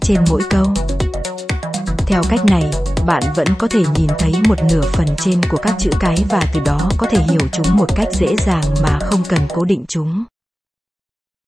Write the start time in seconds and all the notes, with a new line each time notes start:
0.01 F#1, kick, closed hi-hat, maracas
0.15 F#3, closed hi-hat, high bongo
0.26 C#2, closed hi-hat, low conga, maracas
0.40 F#4, maracas
0.51 C#2 E3, finger snap, kick, closed hi-hat, maracas
0.64 closed hi-hat, high bongo
0.76 F#1 E3, closed hi-hat, maracas
0.88 F#3 C#4 C#5, closed hi-hat, maracas
1.00 F#4, kick, closed hi-hat, maracas
1.14 F#1, closed hi-hat, high bongo
1.25 F#3, closed hi-hat, maracas
1.38 closed hi-hat, maracas
1.49 F#4, finger snap, kick, closed hi-hat, maracas
1.63 E3, closed hi-hat, high bongo
1.74 closed hi-hat, low conga, low woodblock, maracas
1.86 F#1 E3, maracas
1.99 F#1, kick, closed hi-hat, maracas
2.12 F#4, closed hi-hat, high bongo
2.23 C#2, closed hi-hat, low conga, maracas
2.36 F#3, maracas
2.48 C#2, finger snap, kick, closed hi-hat, maracas
2.61 F#4, closed hi-hat, high bongo
2.72 F#1 E3, closed hi-hat, maracas
2.86 F#3 C#4 C#5, closed hi-hat, maracas
2.97 E3, kick, closed hi-hat, maracas
3.10 closed hi-hat, high bongo, low woodblock
3.22 F#4, kick, closed hi-hat, low woodblock, maracas
3.35 closed hi-hat, maracas
3.46 F#3, finger snap, kick, closed hi-hat, maracas
3.60 closed hi-hat, high bongo
3.70 F#4, closed hi-hat, maracas
3.84 E3, maracas
3.95 F#1, kick, closed hi-hat, maracas
4.09 E3, closed hi-hat, high bongo
4.19 C#2, closed hi-hat, low conga, maracas
4.33 F#4, maracas
4.45 C#2, finger snap, kick, closed hi-hat, maracas
4.58 F#3, closed hi-hat, high bongo
4.69 F#1, closed hi-hat, maracas
4.82 F#3 C#4 F#4 C#5, closed hi-hat, maracas
4.94 E3, kick, closed hi-hat, maracas
5.07 F#1, closed hi-hat, high bongo
5.18 E3, closed hi-hat, maracas
5.32 closed hi-hat, maracas
5.43 F#4, finger snap, kick, closed hi-hat, maracas
5.56 closed hi-hat, high bongo
5.67 F#3, closed hi-hat, low conga, low woodblock, maracas
5.81 F#1, maracas
5.91 F#1 F#4, kick, closed hi-hat, maracas
6.05 E3, closed hi-hat, high bongo
6.16 C#2, closed hi-hat, low conga, maracas
6.30 E3, closed hi-hat, low woodblock, maracas
6.41 C#2, finger snap, kick, closed hi-hat, maracas
6.55 F#4, closed hi-hat, high bongo
6.66 F#1, kick, closed hi-hat, maracas
6.79 F#3 C#4 C#5, closed hi-hat, maracas
6.90 kick, closed hi-hat, maracas
7.04 F#4, closed hi-hat, high bongo, low woodblock
7.15 C#2 G#3, kick, closed hi-hat, low woodblock, maracas
7.28 F#3 C#4 C#5, closed hi-hat, maracas
7.40 finger snap, kick, closed hi-hat, maracas
7.53 F#3, closed hi-hat, high bongo
7.64 F#1 F#3 C#4 F#4 C#5, closed hi-hat, maracas
7.78 E3, low woodblock, maracas
7.89 F#1 F#3 C#4 C#5, kick, closed hi-hat, maracas
8.02 F#3, closed hi-hat, high bongo
8.13 C#2, closed hi-hat, low conga, maracas
8.27 F#4, maracas
8.38 C#2 E3, finger snap, kick, closed hi-hat, maracas
8.51 closed hi-hat, high bongo
8.62 F#1 E3, closed hi-hat, maracas
8.76 F#3 C#4 C#5, closed hi-hat, maracas
8.87 F#4, kick, closed hi-hat, maracas
9.00 F#1 F#3, closed hi-hat, high bongo
9.12 F#3, closed hi-hat, maracas
9.24 closed hi-hat, maracas
9.36 F#4, finger snap, kick, closed hi-hat, maracas
9.50 E3, closed hi-hat, high bongo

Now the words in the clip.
trên mỗi câu. Theo cách này, bạn vẫn có thể nhìn thấy một nửa phần trên của các chữ cái và từ đó có thể hiểu chúng một cách dễ dàng mà không cần cố định chúng.